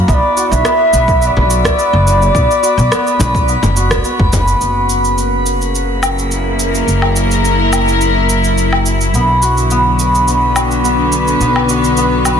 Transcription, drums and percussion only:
0.08 kick, cabasa
0.37 cabasa
0.52 cabasa
0.65 cross-stick, cabasa
0.94 cabasa
1.08 kick, cabasa
1.22 cabasa
1.37 frame drum
1.50 cabasa
1.65 kick, cross-stick, cabasa
1.79 cabasa
2.07 cabasa
2.22 cabasa
2.35 kick, cabasa
2.51 cabasa
2.64 cabasa
2.79 cabasa
2.92 cross-stick, cabasa
3.07 cabasa
3.20 frame drum, cabasa
3.35 kick, cabasa
3.48 cabasa
3.63 frame drum, cabasa
3.77 cabasa
3.91 kick, cross-stick, cabasa
4.04 cabasa
4.20 kick
4.33 kick, frame drum, cabasa
4.48 cabasa
4.61 cabasa
4.90 cabasa
5.05 cabasa
5.18 cabasa
5.46 cabasa
5.62 cabasa
5.75 cabasa
6.03 cabasa, low woodblock
6.19 cabasa
6.31 cabasa
6.60 cabasa
6.75 cabasa
6.88 cabasa
7.02 low woodblock
7.16 cabasa
7.31 cabasa
7.45 cabasa
7.73 cabasa, low woodblock
7.88 cabasa
8.01 cabasa
8.30 cabasa
8.44 cabasa
8.58 cabasa
8.73 low woodblock
8.86 cabasa
9.01 cabasa
9.14 cabasa
9.43 cabasa
9.57 cabasa
9.71 cabasa
9.99 cabasa
10.15 cabasa
10.28 cabasa
10.56 cabasa, low woodblock
10.71 cabasa
10.85 cabasa
11.12 cabasa
11.27 cabasa
11.41 cabasa
11.56 low woodblock
11.69 cabasa
11.84 cabasa
11.97 cabasa
12.25 cabasa, low woodblock

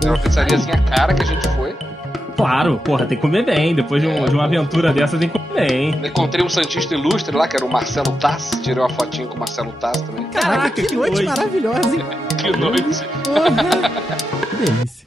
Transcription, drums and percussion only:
0.02 closed hi-hat
0.16 claves
0.26 kick, percussion blips
0.49 closed hi-hat, mid tom
0.73 kick, claves
0.97 kick, closed hi-hat, percussion blips
1.10 mid tom
1.20 kick, cross-stick
1.34 claves
1.44 closed hi-hat
1.81 claves
1.91 closed hi-hat
2.15 percussion blips
2.38 mid tom, claves
2.86 percussion blips
2.99 claves
3.33 closed hi-hat
3.56 percussion blips, claves
3.80 closed hi-hat
4.17 claves
4.27 closed hi-hat, mid tom, percussion blips
4.74 closed hi-hat, claves
4.88 mid tom
4.98 percussion blips
5.22 closed hi-hat
5.35 claves
5.69 closed hi-hat, percussion blips
5.93 claves
6.16 closed hi-hat, mid tom
6.40 percussion blips
6.53 claves
6.64 closed hi-hat
7.11 closed hi-hat, percussion blips, claves
7.58 closed hi-hat
7.71 claves
7.82 percussion blips
8.05 closed hi-hat, mid tom
8.29 claves
8.52 closed hi-hat, percussion blips
8.66 mid tom
8.89 claves
9.00 closed hi-hat
9.47 closed hi-hat
9.94 closed hi-hat
10.41 closed hi-hat
10.65 cross-stick
10.89 closed hi-hat
11.36 closed hi-hat
11.83 closed hi-hat
12.30 closed hi-hat
12.54 cross-stick
12.78 closed hi-hat
13.25 closed hi-hat
13.72 closed hi-hat
14.19 closed hi-hat
14.43 cross-stick
14.67 closed hi-hat

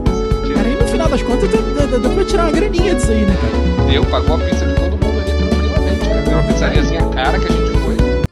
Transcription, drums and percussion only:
0.06 kick, closed hi-hat
0.31 kick, closed hi-hat
0.56 snare, closed hi-hat
0.80 kick, closed hi-hat
1.05 kick, closed hi-hat
1.30 closed hi-hat
1.54 snare, closed hi-hat
1.79 kick, closed hi-hat
2.04 closed hi-hat
2.30 closed hi-hat
2.54 snare, closed hi-hat
2.79 kick, closed hi-hat
3.03 kick, closed hi-hat
3.28 kick, closed hi-hat
3.53 snare
3.65 high tom
3.78 mid tom
3.90 floor tom
4.02 kick, crash
4.27 kick, closed hi-hat
4.52 snare, closed hi-hat
4.77 kick, closed hi-hat
5.02 kick, closed hi-hat
5.27 closed hi-hat
5.51 snare, closed hi-hat
5.76 kick, open hi-hat
6.01 closed hi-hat
6.26 closed hi-hat
6.50 snare, closed hi-hat
6.75 kick, closed hi-hat
7.00 kick, closed hi-hat
7.25 closed hi-hat
7.49 snare, closed hi-hat
7.74 kick, open hi-hat
7.99 kick, closed hi-hat

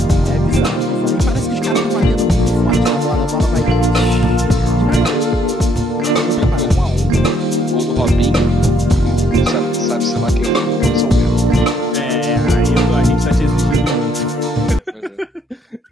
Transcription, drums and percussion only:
0.10 kick, open hi-hat, shaker
0.25 open hi-hat, shaker
0.53 high conga, shaker
0.64 cross-stick, open hi-hat, shaker
0.80 open hi-hat, shaker
1.07 shaker
1.20 kick, open hi-hat, shaker
1.35 open hi-hat, high conga, low conga, shaker
1.63 cross-stick, shaker
1.75 cross-stick, open hi-hat, shaker
1.90 open hi-hat, shaker
2.02 kick, high conga, low conga
2.18 shaker
2.30 kick, open hi-hat, shaker
2.45 open hi-hat, shaker
2.73 high conga, shaker
2.85 cross-stick, open hi-hat, shaker
3.00 open hi-hat, shaker
3.12 kick
3.28 shaker
3.40 kick, open hi-hat, shaker
3.55 open hi-hat, high conga, low conga, shaker
3.83 shaker
3.95 cross-stick, open hi-hat, shaker
4.11 open hi-hat, shaker
4.23 high conga, low conga
4.38 shaker
4.50 kick, open hi-hat, shaker
4.66 open hi-hat, shaker
4.92 open hi-hat, high conga, shaker
5.05 cross-stick, open hi-hat, shaker
5.20 open hi-hat, shaker
5.33 kick
5.48 open hi-hat, shaker
5.60 kick, open hi-hat, shaker
5.76 open hi-hat, high conga, low conga, shaker
6.04 cross-stick, open hi-hat, shaker
6.16 cross-stick, open hi-hat, shaker
6.30 open hi-hat, shaker
6.43 kick, high conga, low conga
6.58 open hi-hat, shaker
6.70 kick, open hi-hat, shaker
6.85 open hi-hat
6.97 shaker
7.13 high conga, shaker
7.25 cross-stick, open hi-hat, shaker
7.40 open hi-hat
7.52 shaker
7.68 shaker
7.79 open hi-hat, shaker
7.95 open hi-hat, high conga, low conga
8.07 kick, shaker
8.23 shaker
8.34 cross-stick, open hi-hat, shaker
8.50 open hi-hat
8.63 high conga, low conga, shaker
8.79 shaker
8.90 kick, open hi-hat, shaker
9.06 open hi-hat
9.18 shaker
9.34 high conga, shaker
9.46 cross-stick, open hi-hat, shaker
9.61 open hi-hat
9.74 shaker
9.89 shaker
10.00 open hi-hat, shaker
10.16 open hi-hat, high conga, low conga
10.28 kick, shaker
10.43 cross-stick, shaker
10.55 cross-stick, open hi-hat, shaker
10.71 open hi-hat
10.83 high conga, low conga, shaker
10.98 shaker
11.11 kick, open hi-hat, shaker
11.26 open hi-hat
11.38 shaker
11.54 high conga, shaker
11.66 cross-stick, open hi-hat, shaker
11.82 open hi-hat
11.94 shaker
12.10 shaker
12.22 open hi-hat, shaker
12.36 open hi-hat, high conga, low conga
12.48 kick, shaker
12.65 shaker
12.76 cross-stick, open hi-hat, shaker
12.92 open hi-hat
13.04 high conga, low conga, shaker
13.21 shaker
13.31 kick, open hi-hat, shaker
13.47 open hi-hat
13.58 shaker
13.74 high conga, shaker
13.86 cross-stick, open hi-hat, shaker
14.01 open hi-hat
14.15 shaker
14.28 shaker
14.41 open hi-hat, shaker
14.55 open hi-hat, high conga, low conga
14.69 kick, shaker

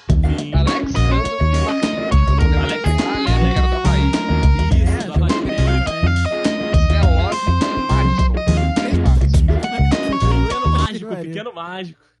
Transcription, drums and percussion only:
0.10 kick, closed hi-hat, muted conga
0.38 closed hi-hat, muted conga
0.67 snare, clap, closed hi-hat, high conga
0.96 open hi-hat
1.25 closed hi-hat
1.54 open hi-hat
1.83 snare, clap, closed hi-hat, high conga
1.99 high conga
2.12 kick, closed hi-hat
2.28 closed hi-hat
2.41 kick, closed hi-hat, muted conga
2.69 closed hi-hat, muted conga
2.98 snare, clap, closed hi-hat, high conga
3.27 open hi-hat
3.42 low conga
3.56 kick, closed hi-hat, muted conga
3.84 open hi-hat, low conga
4.13 snare, clap, closed hi-hat, high conga
4.30 high conga
4.43 kick, closed hi-hat
4.59 closed hi-hat
4.71 kick, closed hi-hat, muted conga
5.00 closed hi-hat, muted conga
5.29 snare, clap, closed hi-hat, high conga
5.58 open hi-hat
5.87 closed hi-hat
6.16 open hi-hat
6.44 snare, clap, closed hi-hat, high conga
6.61 high conga
6.74 kick, closed hi-hat
6.90 closed hi-hat
7.03 kick, closed hi-hat, muted conga
7.32 open hi-hat, muted conga
7.61 snare, clap, closed hi-hat, high conga
7.89 open hi-hat
8.05 low conga
8.19 kick, closed hi-hat
8.47 open hi-hat, low conga
8.76 snare, clap, closed hi-hat, high conga
8.92 high conga
9.06 kick, open hi-hat
9.21 closed hi-hat
9.34 kick, closed hi-hat, muted conga
9.63 closed hi-hat, muted conga
9.92 snare, clap, closed hi-hat, high conga
10.20 open hi-hat
10.50 closed hi-hat
10.78 open hi-hat

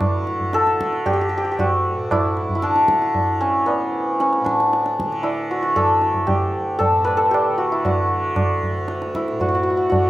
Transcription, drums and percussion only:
0.01 tabla na, tabla ge
0.27 tabla te
0.40 tabla ge
0.53 tabla te
0.67 tabla te
0.81 tabla ke
0.93 tabla te
1.06 tabla tin, tabla ge
1.59 tabla tin, tabla ge
2.11 tabla na, tabla ge
2.37 tabla te
2.49 tabla ge
2.62 tabla te
2.76 tabla te
2.88 tabla ke
3.02 tabla te
3.15 tabla tin, tabla ge
3.68 tabla tin
4.20 tabla te
4.33 tabla te
4.46 tabla ke
4.60 tabla te
4.73 tabla te
4.86 tabla te
5.00 tabla ke
5.12 tabla te
5.24 tabla tin
5.76 tabla na, tabla ge
6.02 tabla te
6.15 tabla ge
6.28 tabla tin, tabla ge
6.80 tabla tin, tabla ge
7.08 tabla na
7.34 tabla na
7.85 tabla tin, tabla ge
8.36 tabla na, tabla ge
8.63 tabla ge
8.88 tabla te
9.02 tabla te
9.15 tabla ke
9.28 tabla te
9.40 tabla tin, tabla ge
9.92 tabla tin, tabla ge

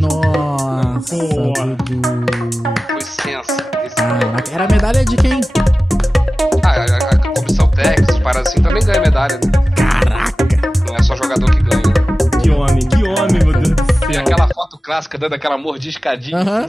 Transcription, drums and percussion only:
0.10 open hi-hat
0.23 mid tom, high tom, claves
0.34 cross-stick
0.59 open hi-hat
0.83 kick, high tom
1.07 open hi-hat
1.31 kick
1.44 high tom
1.55 open hi-hat, claves
1.79 kick
1.92 mid tom
2.04 open hi-hat, high tom
2.28 kick, cross-stick
2.52 open hi-hat
2.65 high tom
2.76 kick
2.89 claves
3.00 mid tom, open hi-hat
3.25 kick, high tom
3.49 open hi-hat
3.73 kick
3.86 mid tom, high tom
3.97 open hi-hat
4.10 mid tom
4.21 kick, cross-stick, claves
4.46 open hi-hat, high tom
4.70 kick, closed hi-hat
4.94 mid tom, open hi-hat, high tom, high bongo
5.07 closed hi-hat
5.18 kick, closed hi-hat, high bongo
5.31 claves
5.42 open hi-hat, high bongo
5.55 closed hi-hat, high tom
5.67 kick, closed hi-hat, high bongo
5.80 mid tom
5.91 open hi-hat
6.04 closed hi-hat, high bongo
6.15 kick, cross-stick, closed hi-hat, high tom
6.28 high bongo
6.39 open hi-hat
6.52 closed hi-hat, high bongo
6.63 kick, closed hi-hat, claves
6.76 high tom, high bongo
6.88 mid tom, open hi-hat
7.00 closed hi-hat
7.12 kick, closed hi-hat, high bongo
7.36 open hi-hat, high tom, high bongo
7.49 closed hi-hat
7.60 kick, closed hi-hat, high bongo
7.73 mid tom
7.84 open hi-hat, high bongo
7.97 closed hi-hat, mid tom, high tom, claves
8.09 kick, cross-stick, closed hi-hat
8.21 high bongo
8.33 open hi-hat
8.46 closed hi-hat, high bongo
8.57 kick, closed hi-hat, high tom
8.70 high bongo
8.81 mid tom, open hi-hat
8.94 closed hi-hat, high bongo
9.05 kick, closed hi-hat
9.18 high tom
9.29 open hi-hat, high bongo, claves
9.42 closed hi-hat
9.54 kick, closed hi-hat, high bongo
9.67 mid tom
9.78 open hi-hat, high tom, high bongo
9.91 closed hi-hat
10.02 kick, cross-stick, closed hi-hat, high bongo
10.26 open hi-hat
10.39 closed hi-hat, high tom, high bongo
10.50 kick, closed hi-hat
10.63 high bongo, claves
10.75 mid tom, open hi-hat
10.88 closed hi-hat, high bongo
10.99 kick, closed hi-hat, high tom
11.12 high bongo
11.23 open hi-hat
11.36 closed hi-hat
11.47 kick, closed hi-hat, high bongo
11.60 mid tom, high tom
11.71 open hi-hat, high bongo
11.84 closed hi-hat, mid tom
11.96 kick, cross-stick, closed hi-hat, high bongo, claves
12.20 open hi-hat, high tom, high bongo
12.33 closed hi-hat
12.44 kick, closed hi-hat
12.68 mid tom, open hi-hat, high tom, high bongo
12.81 closed hi-hat
12.92 kick, closed hi-hat, high bongo
13.05 claves
13.16 open hi-hat, high bongo
13.29 closed hi-hat, high tom
13.41 kick, closed hi-hat, high bongo
13.54 mid tom
13.65 open hi-hat
13.78 closed hi-hat, high bongo
13.89 kick, cross-stick, closed hi-hat, high tom
14.02 high bongo
14.13 open hi-hat
14.26 closed hi-hat, high bongo
14.38 kick, closed hi-hat, claves

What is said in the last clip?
Nossa, Porra. Dudu. Foi sensa. Esse Caraca, era a medalha de quem? Ah, a, a- a comissão técnica, essas paradas assim, também ganha medalha, né? Caraca! Não é só jogador que ganha, né? Que Porra, homem, que homem, meu caraca. Deus do céu. aquela foto clássica dando aquela mordiscadinha, Aham.